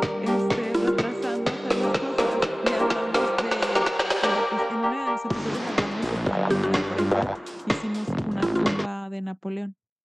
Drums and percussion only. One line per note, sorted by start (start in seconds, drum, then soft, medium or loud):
0.02 kick loud
0.02 snare medium
0.02 closed hi-hat medium
0.02 cabasa soft
0.26 open hi-hat loud
0.26 cabasa medium
0.39 closed hi-hat medium
0.39 cabasa soft
0.50 kick loud
0.50 snare medium
0.50 closed hi-hat medium
0.50 cabasa soft
0.63 open hi-hat medium
0.74 open hi-hat loud
0.74 cabasa medium
0.87 closed hi-hat medium
0.87 cabasa soft
0.98 kick loud
0.98 snare medium
0.98 closed hi-hat medium
0.98 cabasa soft
1.11 closed hi-hat soft
1.22 open hi-hat loud
1.22 cabasa medium
1.35 closed hi-hat medium
1.35 cabasa soft
1.46 kick loud
1.46 snare medium
1.46 closed hi-hat medium
1.46 cabasa soft
1.70 snare medium
1.70 open hi-hat loud
1.70 cabasa medium
1.83 closed hi-hat medium
1.83 cabasa soft
1.94 kick loud
1.94 snare medium
1.94 closed hi-hat medium
1.94 cabasa soft
2.18 snare medium
2.18 open hi-hat loud
2.18 cabasa medium
2.31 closed hi-hat medium
2.31 cabasa soft
2.42 kick loud
2.42 snare medium
2.42 closed hi-hat medium
2.42 cabasa soft
2.66 snare medium
2.66 open hi-hat loud
2.66 cabasa medium
2.79 closed hi-hat medium
2.79 cabasa soft
2.90 kick loud
2.90 snare medium
2.90 closed hi-hat medium
2.90 cabasa soft
3.03 closed hi-hat soft
3.14 snare medium
3.14 open hi-hat loud
3.14 cabasa medium
3.27 closed hi-hat soft
3.27 cabasa soft
3.38 kick loud
3.38 snare medium
3.38 closed hi-hat medium
3.38 cabasa soft
3.51 snare medium
3.62 snare medium
3.62 open hi-hat loud
3.62 cabasa medium
3.75 snare medium
3.75 closed hi-hat medium
3.75 cabasa soft
3.86 kick loud
3.86 snare loud
3.86 closed hi-hat medium
3.86 cabasa soft
3.99 snare medium
4.10 snare loud
4.10 open hi-hat loud
4.10 cabasa medium
4.23 snare medium
4.23 closed hi-hat medium
4.23 cabasa soft
5.30 kick loud
5.30 closed hi-hat medium
5.30 crash loud
5.30 cabasa soft
5.43 closed hi-hat soft
5.54 open hi-hat loud
5.54 cabasa medium
5.67 closed hi-hat medium
5.67 cabasa soft
5.78 kick loud
5.78 snare loud
5.78 closed hi-hat medium
5.78 cabasa soft
5.91 closed hi-hat soft
6.02 open hi-hat loud
6.02 cabasa medium
6.15 open hi-hat medium
6.15 cabasa soft
6.26 kick loud
6.26 closed hi-hat medium
6.26 cabasa soft
6.50 open hi-hat loud
6.50 cabasa medium
6.63 closed hi-hat medium
6.63 cabasa soft
6.74 kick loud
6.74 snare loud
6.74 closed hi-hat medium
6.87 closed hi-hat soft
6.98 open hi-hat loud
6.98 cabasa medium
7.11 closed hi-hat medium
7.11 cabasa soft
7.22 kick loud
7.22 closed hi-hat medium
7.22 cabasa soft
7.35 closed hi-hat soft
7.46 open hi-hat loud
7.46 cabasa medium
7.59 closed hi-hat medium
7.59 cabasa soft
7.70 kick loud
7.70 snare loud
7.70 closed hi-hat medium
7.70 cabasa soft
7.83 closed hi-hat soft
7.94 open hi-hat loud
7.94 cabasa medium
8.07 closed hi-hat medium
8.07 cabasa soft
8.18 kick loud
8.18 closed hi-hat medium
8.18 cabasa soft
8.31 closed hi-hat soft
8.42 open hi-hat loud
8.42 cabasa medium
8.55 closed hi-hat medium
8.55 cabasa soft
8.66 kick loud
8.66 snare loud
8.66 closed hi-hat medium
8.66 cabasa soft
8.79 snare soft
8.79 closed hi-hat soft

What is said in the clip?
este, retrasando hacer las cosas, ya hablamos de el en uno de los episodios hablamos de cuando en la prepa hicimos una tumba de Napoleón.